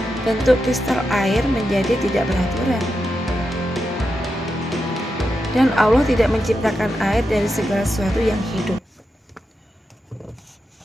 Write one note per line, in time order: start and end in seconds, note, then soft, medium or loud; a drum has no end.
0.00 0.24 A1 loud
0.00 0.14 A2 medium
0.00 0.37 A2 medium
0.00 0.15 E3 medium
0.00 0.38 E3 medium
0.00 0.15 A3 loud
0.00 0.38 A3 medium
0.00 0.38 C4 medium
0.00 0.41 C4 medium
0.00 0.10 E4 medium
0.00 0.37 E4 medium
0.00 0.39 E4 medium
0.00 0.11 A4 medium
0.00 0.38 A4 medium
0.00 0.11 C5 loud
0.00 0.38 E5 medium
0.14 0.38 A2 medium
0.14 0.39 E3 medium
0.14 0.39 A3 medium
0.14 0.34 E4 medium
0.14 0.34 A4 medium
0.14 0.34 C5 medium
0.14 ride medium
0.38 1.19 C2 loud
0.38 1.33 C3 loud
0.38 0.87 C3 loud
0.38 1.34 E3 loud
0.38 1.35 G3 medium
0.38 0.88 G3 medium
0.38 2.29 C4 medium
0.38 0.89 C4 loud
0.38 1.35 C4 loud
0.38 0.58 E4 loud
0.38 2.29 E4 medium
0.38 0.58 G4 loud
0.38 2.29 G4 medium
0.38 0.58 C5 loud
0.38 2.29 E5 medium
0.38 kick loud
0.38 ride loud
0.38 cowbell loud
0.42 1.36 E4 medium
0.62 0.82 E4 medium
0.62 0.82 G4 medium
0.62 0.83 C5 medium
0.62 ride medium
0.87 1.11 C3 medium
0.87 1.12 G3 medium
0.87 1.12 C4 medium
0.87 1.06 E4 medium
0.87 1.07 G4 medium
0.87 1.07 C5 loud
0.87 snare loud
0.87 ride loud
0.87 cowbell medium
1.11 1.35 C3 medium
1.11 1.35 G3 medium
1.11 1.36 C4 medium
1.11 1.31 E4 medium
1.11 1.31 G4 medium
1.11 1.31 C5 medium
1.11 ride medium
1.34 2.32 C2 medium
1.34 2.29 C3 medium
1.34 1.83 C3 loud
1.34 2.29 E3 medium
1.34 2.31 G3 medium
1.34 1.83 G3 loud
1.34 2.31 C4 medium
1.34 1.84 C4 loud
1.34 1.54 E4 loud
1.34 1.54 G4 loud
1.34 1.55 C5 loud
1.34 kick loud
1.34 ride loud
1.34 cowbell loud
1.38 2.31 E4 medium
1.58 1.78 E4 medium
1.58 1.78 G4 medium
1.58 1.78 C5 medium
1.58 ride medium
1.82 2.07 C3 medium
1.82 2.07 G3 medium
1.82 2.08 C4 loud
1.82 2.02 E4 medium
1.82 2.02 G4 medium
1.82 2.03 C5 loud
1.82 snare loud
1.82 ride loud
1.82 cowbell medium
2.07 2.30 C3 medium
2.07 2.31 G3 medium
2.07 2.31 C4 loud
2.07 2.27 E4 medium
2.07 2.27 G4 medium
2.07 2.27 C5 medium
2.07 ride medium
2.30 2.78 F2 loud
2.30 3.11 F2 loud
2.30 2.79 C3 loud
2.30 3.25 F3 medium
2.30 2.79 F3 loud
2.30 3.26 A3 medium
2.30 3.98 C4 medium
2.30 3.27 C4 loud
2.30 2.50 F4 loud
2.30 3.97 F4 medium
2.30 3.97 A4 medium
2.30 2.51 A4 loud
2.30 2.51 C5 loud
2.30 3.97 F5 medium
2.30 kick loud
2.30 ride loud
2.30 cowbell loud
2.34 3.27 F4 loud
2.55 2.75 F4 medium
2.55 2.75 A4 medium
2.55 2.75 C5 medium
2.55 ride medium
2.78 3.02 F2 medium
2.78 3.03 C3 medium
2.78 3.04 F3 medium
2.78 2.98 F4 medium
2.78 2.98 A4 medium
2.78 2.99 C5 medium
2.78 snare loud
2.78 ride loud
2.78 cowbell medium
3.03 3.27 F2 medium
3.03 3.27 C3 medium
3.03 3.28 F3 medium
3.03 3.23 F4 medium
3.03 3.23 A4 medium
3.03 3.23 C5 medium
3.03 ride medium
3.26 3.75 F2 medium
3.26 3.88 F2 loud
3.26 3.75 C3 loud
3.26 3.98 F3 medium
3.26 3.76 F3 loud
3.26 3.98 A3 medium
3.26 3.99 C4 medium
3.26 3.46 F4 loud
3.26 3.99 F4 medium
3.26 3.47 A4 loud
3.26 3.47 C5 loud
3.26 kick loud
3.26 ride medium
3.26 cowbell loud
3.51 3.70 F4 medium
3.51 3.71 A4 medium
3.51 3.71 C5 loud
3.51 ride medium
3.75 3.99 F2 medium
3.75 3.99 C3 medium
3.75 3.99 F3 medium
3.75 3.95 F4 medium
3.75 3.95 A4 medium
3.75 3.95 C5 loud
3.75 snare loud
3.75 ride loud
3.75 cowbell medium
3.98 4.23 E2 loud
3.98 4.79 E2 loud
3.98 4.24 B2 loud
3.98 4.94 E3 medium
3.98 4.25 E3 loud
3.98 4.95 G3 medium
3.98 5.18 B3 medium
3.98 4.95 B3 medium
3.98 5.18 E4 medium
3.98 4.38 E4 medium
3.98 4.93 E4 loud
3.98 5.18 G4 medium
3.98 4.38 G4 medium
3.98 4.38 B4 loud
3.98 5.18 E5 medium
3.98 kick loud
3.98 ride medium
4.24 4.71 E2 medium
4.24 4.72 B2 medium
4.24 4.72 E3 loud
4.24 ride loud
4.24 cowbell loud
4.47 4.67 E4 medium
4.47 4.67 G4 medium
4.47 4.67 B4 medium
4.47 ride medium
4.60 snare soft
4.71 4.95 E2 medium
4.71 4.96 B2 medium
4.71 4.96 E3 medium
4.71 4.91 E4 medium
4.71 4.91 G4 medium
4.71 4.91 B4 medium
4.71 snare loud
4.71 ride medium
4.71 cowbell medium
4.95 5.19 E2 medium
4.95 5.19 B2 medium
4.95 5.19 E3 medium
4.95 5.19 G3 medium
4.95 5.19 B3 medium
4.95 5.18 E4 medium
4.95 5.15 E4 medium
4.95 5.15 G4 medium
4.95 5.15 B4 medium
4.95 ride medium
5.18 6.00 A1 medium
5.18 6.14 A2 medium
5.18 5.67 A2 medium
5.18 6.15 E3 medium
5.18 5.68 E3 medium
5.18 6.15 A3 medium
5.18 5.69 A3 loud
5.18 5.38 C4 loud
5.18 6.16 C4 medium
5.18 6.16 C4 loud
5.18 5.39 A4 loud
5.18 6.16 A4 medium
5.18 5.39 B4 loud
5.18 6.16 B4 medium
5.18 6.16 E5 medium
5.18 kick loud
5.18 ride loud
5.18 cowbell loud
5.22 6.16 E4 loud
5.43 5.63 C4 medium
5.43 5.63 A4 medium
5.43 5.63 B4 medium
5.43 ride medium
5.67 5.91 A2 medium
5.67 5.92 E3 medium
5.67 5.93 A3 loud
5.67 5.87 C4 medium
5.67 5.87 A4 medium
5.67 5.87 B4 medium
5.67 high tom medium
5.67 cowbell medium
5.80 mid tom medium
5.91 6.15 A2 medium
5.91 6.15 E3 medium
5.91 6.16 A3 loud
5.91 6.11 C4 medium
5.91 6.11 A4 medium
5.91 6.11 B4 medium
5.91 kick medium
6.05 floor tom medium
6.16 6.96 A1 loud
6.16 6.39 A2 medium
6.16 6.39 E3 medium
6.16 6.40 A3 medium
6.16 kick loud
6.16 open hi-hat medium
6.40 6.62 A2 medium
6.40 6.72 E3 medium
6.40 6.62 E3 medium
6.40 6.72 A3 soft
6.40 6.72 C4 medium
6.40 open hi-hat medium
6.49 6.64 G4 medium
6.63 6.86 A2 medium
6.63 6.87 E3 medium
6.63 6.79 D4 medium
6.63 snare loud
6.63 open hi-hat medium
6.77 6.80 F#4 medium
6.81 6.96 G4 loud
6.88 7.11 A2 medium
6.88 7.12 E3 medium
6.88 7.12 A3 loud
6.88 open hi-hat medium
6.96 7.12 D4 medium
7.12 7.73 A1 medium
7.12 7.34 A2 medium
7.12 7.35 E3 medium
7.12 8.09 A3 medium
7.12 7.28 G4 medium
7.12 kick loud
7.12 open hi-hat medium
7.28 7.44 D4 medium
7.37 7.60 A2 medium
7.37 7.60 E3 medium
7.37 7.60 A3 medium
7.37 open hi-hat medium
7.43 7.60 C4 medium
7.43 7.91 E4 medium
7.60 7.83 A2 medium
7.60 7.82 E3 soft
7.60 7.83 E3 medium
7.60 7.82 A3 soft
7.60 7.82 C4 medium
7.60 snare loud
7.60 open hi-hat medium
7.85 8.05 A1 loud
7.85 8.07 A2 medium
7.85 8.07 E3 medium
7.85 kick medium
7.85 open hi-hat medium
8.08 8.78 A1 loud
8.08 8.31 A2 medium
8.08 8.41 E3 medium
8.08 8.32 E3 medium
8.08 8.41 A3 soft
8.08 8.32 A3 loud
8.08 8.41 C4 medium
8.08 kick loud
8.08 open hi-hat medium
8.34 8.55 A2 medium
8.34 8.55 E3 medium
8.34 open hi-hat medium
8.57 8.78 A2 medium
8.57 8.78 E3 medium
8.57 snare loud
8.57 open hi-hat medium